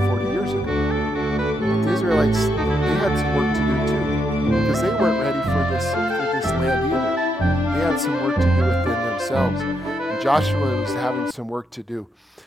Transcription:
0.00 0.13 G1 soft
0.00 0.13 G2 soft
0.00 0.17 B3 soft
0.00 0.18 B3 soft
0.00 0.18 G4 soft
0.00 0.39 D5 medium
0.00 0.16 D6 soft
0.17 0.61 G1 soft
0.17 0.61 G2 soft
0.17 0.66 B3 soft
0.17 0.42 B3 soft
0.17 0.43 G4 soft
0.17 0.42 D6 soft
0.43 0.67 B3 soft
0.43 0.67 G4 soft
0.43 0.65 D6 soft
0.66 1.09 D2 medium
0.66 0.90 A3 soft
0.66 1.14 D4 soft
0.66 0.93 F#4 medium
0.66 0.90 A4 soft
0.66 0.88 D6 soft
0.89 1.14 A3 soft
0.89 1.14 A4 soft
0.89 1.15 A4 medium
0.89 1.12 D6 soft
1.13 1.57 D2 soft
1.13 1.57 D2 medium
1.13 1.37 A3 soft
1.13 1.62 D4 soft
1.13 1.38 F#4 medium
1.13 1.38 A4 soft
1.13 1.38 D6 soft
1.38 1.61 A3 soft
1.38 1.62 A4 soft
1.38 1.50 B4 medium
1.38 1.62 D6 soft
1.62 2.05 A1 soft
1.62 2.05 A2 soft
1.62 1.85 A3 soft
1.62 2.10 C#4 medium
1.62 1.86 G4 soft
1.62 1.73 A4 soft
1.62 1.84 C#6 soft
1.86 2.09 A3 soft
1.86 1.98 G4 medium
1.86 2.10 G4 soft
1.86 2.08 C#6 soft
2.10 2.53 A1 soft
2.10 2.53 A2 soft
2.10 2.33 A3 soft
2.10 2.21 F#4 medium
2.10 2.34 G4 soft
2.10 3.04 A4 medium
2.10 2.32 C#6 soft
2.33 2.57 A3 soft
2.33 2.46 E4 medium
2.33 2.58 G4 soft
2.33 2.58 C#6 soft
2.57 3.01 D2 medium
2.57 3.01 D3 medium
2.57 2.82 A3 soft
2.57 2.63 D#4 medium
2.57 2.82 F#4 soft
2.57 2.82 D6 soft
2.70 2.76 E4 soft
2.81 3.06 A3 soft
2.81 2.97 F#4 medium
2.81 3.06 F#4 soft
2.81 3.06 D6 soft
2.95 3.05 G4 medium
3.06 3.49 D2 medium
3.06 3.49 D3 medium
3.06 3.30 A3 soft
3.06 3.30 F#4 soft
3.06 3.54 F#4 medium
3.06 4.24 A4 medium
3.06 3.30 D6 soft
3.31 3.54 A3 soft
3.31 3.54 F#4 soft
3.31 3.54 D6 soft
3.54 3.97 D2 medium
3.54 3.97 D3 medium
3.54 3.77 A3 medium
3.54 4.02 E4 medium
3.54 3.77 F#4 soft
3.54 3.76 D6 soft
3.78 4.02 A3 soft
3.78 4.01 F#4 soft
3.78 4.02 D6 soft
4.02 4.45 D2 soft
4.02 4.45 D3 medium
4.02 4.26 A3 soft
4.02 4.49 D4 medium
4.02 4.26 F#4 soft
4.02 4.25 D6 soft
4.27 4.50 A3 soft
4.27 4.50 F#4 soft
4.27 4.50 D6 soft
4.49 4.89 A1 medium
4.49 4.88 A2 medium
4.49 4.98 C4 medium
4.49 4.76 C5 medium
4.74 5.02 E5 medium
4.98 5.35 A3 medium
4.98 5.46 E4 medium
4.98 5.35 E4 medium
4.98 5.23 C5 medium
4.98 5.36 C6 medium
5.24 5.50 E5 medium
5.46 5.85 F1 medium
5.46 5.85 F2 medium
5.46 5.94 F4 medium
5.46 5.70 D5 medium
5.71 5.96 C5 medium
5.94 6.32 A3 soft
5.94 6.32 F4 soft
5.94 6.43 A4 medium
5.94 6.07 F5 medium
5.94 6.33 C6 soft
6.10 6.22 G5 medium
6.20 6.32 F5 medium
6.34 6.39 A5 medium
6.44 6.82 E1 medium
6.44 6.82 E2 medium
6.44 6.92 G4 medium
6.44 6.55 E5 medium
6.68 6.79 G5 medium
6.92 7.29 C4 medium
6.92 7.41 E4 medium
6.92 7.29 G4 medium
6.92 7.16 E5 medium
6.92 7.29 C6 medium
7.17 7.28 A5 medium
7.40 7.80 F1 medium
7.40 7.79 F2 medium
7.40 8.35 D4 medium
7.40 7.52 G5 medium
7.67 7.90 F5 medium
7.89 8.25 C4 medium
7.89 8.26 A4 medium
7.89 7.96 D5 medium
7.89 8.25 D6 medium
8.04 8.16 B4 medium
8.15 8.26 C5 medium
8.29 8.39 D5 medium
8.38 8.76 F1 medium
8.38 8.76 F2 medium
8.38 8.86 C4 medium
8.38 8.63 C5 medium
8.62 8.85 F5 medium
8.85 9.23 D4 medium
8.85 9.34 F4 medium
8.85 9.23 G#4 soft
8.85 9.18 D5 medium
8.85 9.22 D6 medium
9.20 9.27 C5 medium
9.33 9.75 F#1 medium
9.33 9.75 F#2 medium
9.33 9.83 D4 medium
9.33 9.47 B4 medium
9.60 9.71 A4 medium
9.84 10.23 D4 soft
9.84 10.34 E4 soft
9.84 10.23 A4 soft
9.84 9.98 A4 medium
9.84 10.22 D6 soft
10.00 10.12 B4 medium
10.11 10.23 C5 medium
10.25 10.39 D5 medium
10.33 10.75 G1 medium
10.33 10.75 G2 medium
10.33 11.31 D4 medium
10.38 10.88 C5 medium
10.86 11.24 D4 soft
10.86 11.24 G4 soft
10.86 11.31 B4 soft
10.86 11.24 D6 soft

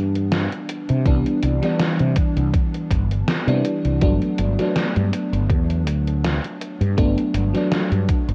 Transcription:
0.00 0.47 G2 medium
0.00 1.05 E3 medium
0.00 1.06 G3 medium
0.00 1.06 B3 medium
0.00 1.07 D4 medium
0.15 closed hi-hat soft
0.32 snare loud
0.32 closed hi-hat medium
0.52 closed hi-hat soft
0.69 closed hi-hat loud
0.89 1.03 C3 medium
0.89 closed hi-hat soft
1.05 1.22 C2 medium
1.05 1.58 E3 medium
1.05 1.58 G3 medium
1.05 1.58 B3 medium
1.05 1.59 D4 medium
1.05 kick loud
1.05 closed hi-hat medium
1.26 closed hi-hat soft
1.42 1.60 C2 medium
1.42 closed hi-hat medium
1.62 3.43 E3 medium
1.62 3.44 G3 medium
1.62 3.44 B3 medium
1.62 3.45 D4 medium
1.62 snare soft
1.62 closed hi-hat soft
1.80 snare loud
1.80 closed hi-hat medium
2.00 2.14 C3 medium
2.00 closed hi-hat soft
2.16 kick loud
2.16 closed hi-hat medium
2.37 2.51 C2 medium
2.37 closed hi-hat soft
2.54 kick loud
2.54 closed hi-hat medium
2.74 closed hi-hat soft
2.91 3.22 G1 medium
2.91 kick medium
2.91 closed hi-hat medium
3.11 closed hi-hat soft
3.28 snare loud
3.28 closed hi-hat medium
3.47 3.62 C3 medium
3.47 3.97 E3 medium
3.47 3.98 G3 medium
3.47 3.98 B3 medium
3.47 3.98 D4 medium
3.47 closed hi-hat soft
3.65 closed hi-hat medium
3.85 3.99 C2 medium
3.85 closed hi-hat soft
4.01 4.19 G1 loud
4.01 4.54 F#3 medium
4.01 4.54 A3 medium
4.01 4.54 B3 medium
4.01 4.54 D4 medium
4.01 kick loud
4.01 closed hi-hat medium
4.22 closed hi-hat soft
4.38 4.56 G1 medium
4.38 closed hi-hat medium
4.58 6.94 F#3 medium
4.58 6.94 A3 medium
4.58 6.95 B3 medium
4.58 6.95 D4 medium
4.58 snare soft
4.58 closed hi-hat soft
4.76 snare loud
4.76 closed hi-hat medium
4.96 5.10 G2 medium
4.96 closed hi-hat soft
5.13 closed hi-hat medium
5.33 5.51 G1 medium
5.33 closed hi-hat soft
5.49 5.86 E2 loud
5.49 kick loud
5.49 closed hi-hat medium
5.70 closed hi-hat soft
5.86 6.39 D2 medium
5.86 closed hi-hat medium
6.08 closed hi-hat soft
6.25 snare loud
6.25 closed hi-hat medium
6.44 closed hi-hat soft
6.61 closed hi-hat medium
6.81 6.95 G2 medium
6.81 closed hi-hat soft
6.97 7.15 G1 loud
6.97 7.50 F#3 medium
6.97 7.50 A3 medium
6.97 7.50 B3 medium
6.97 7.51 D4 medium
6.97 kick loud
6.97 closed hi-hat medium
7.18 closed hi-hat soft
7.34 7.52 G1 medium
7.34 closed hi-hat medium
7.54 8.35 F#3 medium
7.54 8.35 A3 medium
7.54 8.35 B3 medium
7.54 8.35 D4 medium
7.54 snare soft
7.54 closed hi-hat soft
7.72 snare loud
7.72 closed hi-hat medium
7.92 8.06 G2 medium
7.92 closed hi-hat soft
8.09 kick loud
8.09 closed hi-hat medium
8.28 8.35 G1 medium
8.28 closed hi-hat soft

